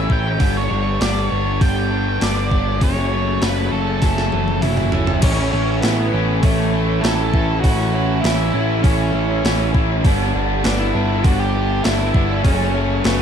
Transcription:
Already playing: E3 A3 E5
0.09 A1 A3 C#4 E4 G5, kick
0.39 G1 G2 D3 G3 B3 D4, kick, open hi-hat
0.57 C#5
0.70 G1 G3 B3 D4
1.00 G1 D3 G3 B3 D4 D5, snare, open hi-hat
1.18 D5
1.29 G1 G3 B3 D4 C#5
1.60 G1 G2 D3 G3 B3 D4 G5, kick, open hi-hat
1.90 G3 B3 D4
2.20 G1 D3 G3 B3 D4 D5, snare, open hi-hat
2.37 D5
2.51 G1 G3 B3 D4, kick
2.80 F#1 F#2 C#3 F#3 A3 C#4 C#5, kick, open hi-hat
3.11 F#3 A3 C#4
3.41 F#1 C#3 F#3 A3 C#4 B4, snare, open hi-hat
3.71 F#1 F#3 A3 C#4 A4
4.01 F#1 F#2 C#3 F#3 A3 C#4, kick, snare, open hi-hat
4.18 snare
4.31 F#1 F#3 A3 C#4, high tom
4.48 high tom
4.61 F#1 C#3 F#3 A3 C#4 E4, open hi-hat, mid tom
4.77 E4, mid tom
4.92 F#1 F#3 A3 C#4, floor tom
5.07 floor tom
5.22 A1 A2 E3 A3 C#4 E4, kick, open hi-hat, crash
5.51 A1 A3 C#4 E4
5.81 A1 E3 A3 B3 C#4, snare, open hi-hat
5.85 E4
6.13 A1 A3 C#4 E4
6.42 A1 A2 E3 A3 C#4 E4, kick, open hi-hat
6.72 A3 C#4 E4
7.01 A1 E3 A3 C#4 E4 A4, snare, open hi-hat
7.15 A4
7.33 A1 A3 C#4 E4, kick
7.60 A1 A2 E3 A3 C#4 E4 F#4, kick, open hi-hat
7.92 A3 C#4 E4
8.21 A1 E3 A3 C#4 E4, open hi-hat
8.25 E4, snare
8.53 A1 A3 C#4 E4
8.82 A1 A2 E3 A3 C#4 E4, kick, open hi-hat
9.12 A1 A3 C#4 E4
9.43 A1 E3 A3 C#4 E4, snare, open hi-hat
9.74 A1 A3 C#4 E4, kick
10.04 G1 G2 D3 G3 B3 D4, kick, open hi-hat
10.34 G1 G3 B3 D4
10.64 G1 D3 G3 B3 D4, snare, open hi-hat
10.79 E4
10.94 G1 G3 B3 D4
11.24 G1 G2 D3 G3 B3 D4 F#4, kick, open hi-hat
11.39 G4
11.54 G3 B3 D4
11.83 G1 D3 G3 B3 D4 E4, snare, open hi-hat
11.99 E4
12.14 G1 G3 B3 D4, kick
12.44 F#1 F#2 C#3 F#3 A3 C#4, kick, open hi-hat
12.74 F#3 A3 C#4
13.04 F#1 C#3 F#3 A3 B3 C#4, snare, open hi-hat

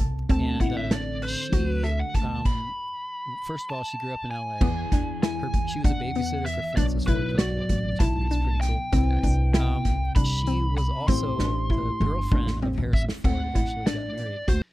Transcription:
Already playing: B2 B3 A4
0.00 C2 A5
0.29 D2 D3 C4 F#4 D5 A5, kick, closed hi-hat
0.60 A1 E4 F#5, kick, closed hi-hat
0.77 E5
0.91 D4 D5, snare, closed hi-hat
1.22 C5, closed hi-hat
1.52 D2 F#4, kick, closed hi-hat
1.68 B4
1.83 A4 E5, closed hi-hat
1.99 F#5
2.14 D2 A5, kick, snare, closed hi-hat
2.45 B5, kick, crash
3.70 A5
4.31 G#5
4.61 E2 E3 B3 G#4 D5, kick, crash
4.92 E2 D4, kick, snare, closed hi-hat
5.23 E4 G#5, snare, closed hi-hat
5.53 E2, kick, closed hi-hat
5.84 E2 D4 F#5, kick, closed hi-hat
6.15 B3, closed hi-hat
6.46 E5, closed hi-hat
6.76 B1 B2 F#3 B3 D4 D5, kick, closed hi-hat
7.07 B1 E4 B4, kick, closed hi-hat
7.38 F#4 D5, snare, closed hi-hat
7.69 A1, kick, closed hi-hat
7.99 B1 E4 A5, kick, snare, closed hi-hat
8.31 D4, closed hi-hat
8.61 G5, snare, closed hi-hat
8.92 C2 C3 C4 E4 B4, kick, closed hi-hat
9.23 C2 D4, kick, closed hi-hat
9.54 E4 G5, snare, closed hi-hat
9.85 C2, kick, snare, closed hi-hat
10.15 C2 D4 B5, kick, closed hi-hat
10.46 C4, closed hi-hat
10.77 B5, closed hi-hat
11.08 A1 A3 C4 E4 G4 C5 C6, kick, closed hi-hat
11.39 A1 D4, snare
11.70 E4, kick
12.00 G1, mid tom
12.31 A1 D4, kick, mid tom
12.47 snare
12.62 C4, mid tom
12.78 floor tom
12.93 E5, kick
13.09 snare
13.24 D2 C4 F#5, kick, crash
13.55 A1 E4, kick, closed hi-hat
13.86 D4 D5, snare, closed hi-hat
14.18 closed hi-hat
14.48 D2 F#4 C5, kick, closed hi-hat

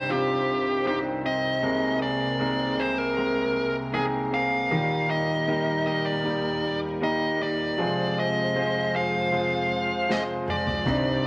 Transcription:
Already playing: C2 G2 C3 D#3 G3 C4 D4 D#4 G4 C5 D5
0.09 C4 D#4 F4 G4
0.85 D#3 C4 D4 D#4 G4 C5
1.23 C4 G4 D#5
1.62 C2 C3 D#3 G#3 A#3 C4 G#4 A#4
2.00 A#3 C4 G#4 D5
2.39 D#3 G#3 A#3 C4 G#4 A#4
2.78 A#3 C4 G#4 C5
2.98 A#4
3.17 G#3 C4 A#4
3.92 D#3 G#3 A#3 C4 G#4 A#4
4.31 A#3 C4 G#4 F5
4.70 D#2 A#2 D#3 G3 A#3 D#4 G4 A#4
5.08 A#3 D#4 G4 D#5
5.46 D#3 G3 A#3 D#4 G4 A#4
5.85 A#3 D#4 G4 D#5
6.06 D5
6.24 G3 D#4 G4
7.01 D#3 G3 A#3 D#4 G4 A#4 D#5
7.39 A#3 D#4 G4 D5
7.77 F2 C3 F3 G#3 C4 F4 G#4 C5
8.16 F3 G#3 C4 G#4 D#5
8.55 F3 G#3 C4 F4 G#4 C5
8.93 F3 G#3 C4 G#4 F5
9.32 G#3 F4 C5
10.08 F3 G#3 C4 F4 G#4 C5 D#5, snare
10.47 F3 G#3 C4 G#4 D5, mid tom
10.67 floor tom
10.85 C2 G2 C3 D#3 G3 C4 D4 D#4 G4 C5 D5, kick, floor tom
11.24 G4

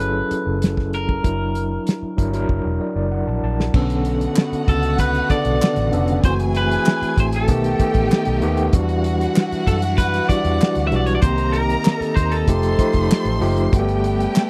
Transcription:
Already playing: G1 F#3 C#4 E4 G#4 A4 B4
0.31 muted fingered electric bass stroke, closed hi-hat
0.47 F#1
0.62 snare, closed hi-hat
0.77 kick, snare
0.93 A#4, closed hi-hat
1.09 kick
1.23 F#1 F#3 D4 E4 A#4, kick, closed hi-hat
1.55 closed hi-hat
1.87 snare, closed hi-hat
2.02 muted fingered electric bass stroke
2.17 G1 F#3 D4 E4 A#4, kick, closed hi-hat
2.33 F#3 D4 E4 A#4, closed hi-hat
2.49 F#1, kick
2.65 E1
2.81 D5
2.96 F#1 D5
3.12 F#5
3.27 A#1 A5
3.43 A#1 A5
3.60 snare
3.72 B1 B2 D3 A3 B3 C#4 F#4 A4 F#5, kick, crash
3.90 closed hi-hat
4.05 closed hi-hat
4.21 closed hi-hat
4.36 snare, clap
4.52 muted fingered electric bass stroke, closed hi-hat
4.68 C#2 A4, kick, closed hi-hat
4.83 closed hi-hat
4.98 B4, kick, closed hi-hat
5.15 closed hi-hat
5.30 C#3 D3 B3 A4 D5, muted fingered electric bass stroke, kick, closed hi-hat
5.45 B1, closed hi-hat
5.62 snare, clap
5.76 A1, snare, closed hi-hat
5.92 F1 D3 B3 C#4 A4, closed hi-hat
6.08 closed hi-hat
6.23 F#1 E3 F#3 G#3 A3 C4 E4 F#4 G#4 C5 G#5, kick, closed hi-hat
6.30 A3
6.40 closed hi-hat
6.55 B4, closed hi-hat
6.71 closed hi-hat
6.86 snare, clap
7.02 muted fingered electric bass stroke, closed hi-hat
7.17 A1 C5, kick, closed hi-hat
7.32 A4, closed hi-hat
7.48 B1 D#3 A3 B3 D#4 G4 G5, kick, closed hi-hat
7.64 closed hi-hat
7.79 D#3 A3 B3 G4, muted fingered electric bass stroke, kick, closed hi-hat
7.94 A1, kick, closed hi-hat
8.12 snare, clap
8.25 B1, closed hi-hat
8.42 D#2 D#3 A3 B3 G4, closed hi-hat
8.57 closed hi-hat
8.72 E2 E3 G3 D4 E4 F#4 F#5, kick, closed hi-hat
8.89 closed hi-hat
9.04 closed hi-hat
9.21 closed hi-hat
9.36 snare, clap
9.52 muted fingered electric bass stroke, closed hi-hat
9.67 F#2 A4, kick, closed hi-hat
9.82 closed hi-hat
9.98 B4, kick, closed hi-hat
10.14 closed hi-hat
10.29 E3 G3 D4 F#4 D5, muted fingered electric bass stroke, kick, closed hi-hat
10.45 E2, closed hi-hat
10.61 snare, clap
10.75 D2, snare, closed hi-hat
10.87 E5
10.91 B1 E3 G3 D4 F#4, closed hi-hat
10.96 D5
11.06 C#5, closed hi-hat
11.15 D5
11.22 C2 C3 D#3 G3 A#3 C4 D#4 G4 A#4 C5 A#5, kick, closed hi-hat
11.38 closed hi-hat
11.52 A#4, closed hi-hat
11.70 closed hi-hat
11.85 snare, clap
11.99 A4, muted fingered electric bass stroke, closed hi-hat
12.16 D#2 C5, kick, closed hi-hat
12.32 A4, closed hi-hat
12.47 F1 F3 A3 D#4 G4 A4 C5 C6, kick, closed hi-hat
12.63 closed hi-hat
12.79 F3 A3 D#4 G4, kick, closed hi-hat
12.93 F1, kick, closed hi-hat
13.11 snare, clap
13.25 A1, closed hi-hat
13.41 F#1 F3 A3 D#4 G4, open hi-hat
13.57 closed hi-hat
13.72 G1 G3 A3 B3 D4 F#4 G4 A4 B4 G5, kick, closed hi-hat
13.79 G4
13.88 closed hi-hat
14.04 closed hi-hat
14.20 closed hi-hat
14.35 snare, clap

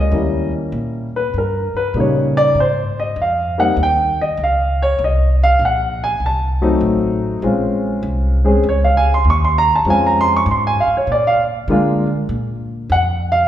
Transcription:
Already playing: C#2 C3 G#3 A#3 F4 D#5
0.11 D#2 G3 A#3 C#4 E4
0.72 A#2
1.16 B4
1.34 G2
1.38 A#4
1.74 B4, muted upright bass stroke
1.94 A#2 C#3 G3 A#3 D#4
2.00 C#5
2.37 D5
2.55 G#2
2.60 C5
3.00 D#5
3.16 F2
3.22 F5
3.58 G3 A#3 C4 D#4 F#5
3.77 D#2
3.83 G5
4.21 D#5
4.37 C#2
4.43 F5
4.82 C#5
4.99 C2
5.04 D#5
5.43 F5
5.59 A#1
5.65 F#5
6.04 G#5
6.20 C2
6.26 A5
6.62 F#3 A3 C4 D#4
6.81 A1
7.42 A#1 G#3 C4 C#4 F4
8.03 C2
8.44 G#3 C4 C#4 G#4
8.63 C#2
8.69 C#5
8.84 F5
8.97 G#5
9.14 C6
9.24 D#2
9.30 C#6
9.45 C6
9.58 A#5
9.75 A5
9.85 F2 G#3 C4 C#4 F4
9.90 G#5
10.06 A#5
10.21 C6
10.36 C#6
10.46 G#2
10.51 C6
10.67 G#5
10.80 F5
10.87 muted upright bass stroke
10.97 C#5
11.07 A#2
11.12 D5
11.27 F5
11.68 D3 G#3 A#3 D4 F4
12.29 A#2
12.90 F2 F#5
13.32 F5

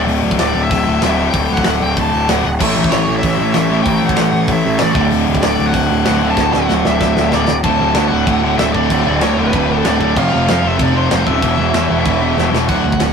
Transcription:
Already playing: D2 A2 D3
0.07 D1, open hi-hat
0.23 D1
0.31 kick
0.39 D1 D5, snare, open hi-hat
0.55 D1
0.64 E5
0.71 D1, kick, open hi-hat
0.87 D1
1.01 D1 D2 A2 D3 E5, snare, open hi-hat
1.17 D2 A2 D3
1.31 D1 G5, kick, open hi-hat
1.50 D1 F#5
1.57 kick
1.64 D1, snare, open hi-hat
1.82 D1 G5
1.97 D1, kick, open hi-hat
2.01 A5
2.13 D1
2.29 D1 D2 A2 F#5, snare, open hi-hat
2.33 D3
2.45 D1
2.59 A1 A2 E3 A3, kick, crash
2.76 A1
2.84 kick
2.90 A1 C#5, snare, open hi-hat
3.08 A1
3.17 E5
3.23 A1, kick, open hi-hat
3.39 A1
3.54 A1 E5, snare, open hi-hat
3.69 A2 E3 A3
3.83 A1 A2 E3 G5, kick, open hi-hat
3.87 A3
4.03 A1 F#5
4.09 kick
4.16 A1, snare, open hi-hat
4.34 A1
4.47 A1, kick, open hi-hat
4.52 E5
4.66 A1
4.78 A1 D5, snare, open hi-hat
4.94 D1 D2 A2 D3, kick
5.11 D1, open hi-hat
5.28 D1
5.35 kick
5.42 D1 D5, snare, open hi-hat
5.59 D1
5.66 F#5
5.74 D1, kick, open hi-hat
5.90 D1
6.05 D1 D2 A2 D3 F#5, snare, open hi-hat
6.21 D2 A2 D3
6.31 A5
6.37 D1, kick, snare
6.53 D1 F#5, snare
6.69 D1, snare
6.85 D1 E5, snare
7.01 D1, kick, snare
7.17 D1, snare
7.32 D1 D2 A2 D3 D5, snare
7.48 D1, snare
7.63 D1 D2 A2 D3 A5, kick, crash
7.79 D1 D2 A2 D3
7.94 D2 A2 D3, snare, crash
8.08 D1 D2 A2 D3 F#5
8.27 D1 D2 A2 D3, kick, crash
8.43 D2 A2 D3
8.58 D1 D2 A2 D3 E5, snare, crash
8.73 D1 D2 A2 D3 D5, kick
8.90 D1 D2 A2 D3, kick, crash
9.06 D1 D2 A2 D3
9.21 D2 A2 D3 C#5, snare, crash
9.37 D1 D2 A2 D3 B4
9.53 D1 D2 A2 D3, kick, crash
9.69 D2 A2 D3
9.85 D1 D2 A2 D3 D5, snare, crash
10.00 D1 D2 A2 D3, kick
10.16 F1 F2 C3 F3 F5, kick, crash
10.32 F1 F2 C3 F3
10.47 F2 C3 F3 F5, snare, crash
10.64 F1 F2 C3 F3 E5
10.78 F1 F2 C3 F3, kick, crash
10.83 D5
10.94 F2 C3 F3
10.98 C5
11.09 F1 F2 C3 F3, snare, crash
11.25 D#1 F2 C3 F3 E5, kick
11.41 E1 E2 B2 E3, kick, crash
11.58 E1 E2 B2 E3
11.74 E2 B2 E3, snare, crash
11.88 E1 E2 B2 E3
12.05 E1 E2 B2 E3, kick, crash
12.21 E2 B2 E3
12.37 E1 E2 B2 E3, snare
12.52 E1 E2 B2 E3, snare
12.68 D1 D2 A2 D3 F#5, kick, crash
12.84 D1 D2 A2
12.92 kick
12.99 D1 D2 A2, snare, crash

